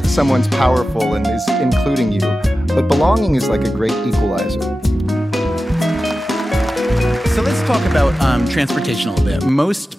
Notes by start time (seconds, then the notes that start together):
0.03 D#2 F#3 A#3 C#4 F4, kick, closed hi-hat, crash, shaker
0.27 G#2 D#4, closed hi-hat
0.52 F#3 A#3 C#4 F4 C#5, snare, closed hi-hat
0.65 D#2
0.76 closed hi-hat, shaker
0.88 D#3
0.99 F#3 A#3 C#4 D#4 F#5, closed hi-hat, shaker
1.12 C#2
1.25 F5, closed hi-hat
1.47 F#3 A#3 C#4 F4 F5, snare, closed hi-hat
1.72 F4 D#5, kick, closed hi-hat, shaker
1.95 F#3 A#3 C#4 F4, snare, closed hi-hat
2.08 G#2
2.20 F#4 D#5, closed hi-hat, shaker
2.43 C#2 G#3 C4 D#4 F4 C#5, kick, closed hi-hat, shaker
2.68 F2 D#4 C5, closed hi-hat
2.91 G#3 C4 D#4 F4, snare, closed hi-hat
3.03 C#2
3.16 closed hi-hat, shaker
3.28 C#3
3.39 G#3 C4 C#4 D#4 F4, closed hi-hat, shaker
3.43 G#4
3.52 C2
3.65 closed hi-hat
3.87 G#3 C4 D#4 F4, snare, closed hi-hat
3.91 G#4
4.11 F4, kick, snare, closed hi-hat, shaker
4.36 G#3 C4 D#4 F4 C5, closed hi-hat
4.49 C#2
4.60 F#4, closed hi-hat, shaker
4.83 E2 G#3 B3 D#4 F#4, kick, closed hi-hat, shaker
5.08 G#2 D#4, closed hi-hat
5.32 G#3 B3 D#4 E4 F#4 B4, snare, closed hi-hat
5.45 E2
5.57 closed hi-hat, shaker
5.70 E3
5.79 G#3 B3 D#4 G#4 E5, snare, closed hi-hat, shaker
5.94 D#2
6.04 D#5, snare, closed hi-hat
6.28 G#3 B3 D#4 E4 G#4, snare, closed hi-hat
6.52 E4 C#5, kick, snare, closed hi-hat, shaker
6.76 G#3 B3 D#4 F#4 B4, closed hi-hat
6.90 A#1
7.00 F#4 B4, closed hi-hat, shaker
7.24 D#2 F#3 A#3 C#4 F4 A#4, kick, closed hi-hat, shaker
7.49 G#2 D#4, snare, closed hi-hat, shaker
7.72 F#3 A#3 C#4 F4, snare, closed hi-hat
7.86 D#2
7.97 kick, closed hi-hat, shaker
8.08 D#3
8.20 F#3 A#3 C#4 F4, kick, closed hi-hat, shaker
8.33 C#2
8.46 closed hi-hat
8.69 F#3 A#3 C#4 F4, snare, closed hi-hat, shaker
8.92 F4, closed hi-hat, shaker
9.16 F#3 A#3 C#4 G#4, kick, closed hi-hat
9.29 D#3
9.33 mid tom
9.41 F#4, closed hi-hat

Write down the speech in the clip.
someone's powerful and is including you. But belonging is like a great equalizer. So let's talk about um, transportation a little bit. Most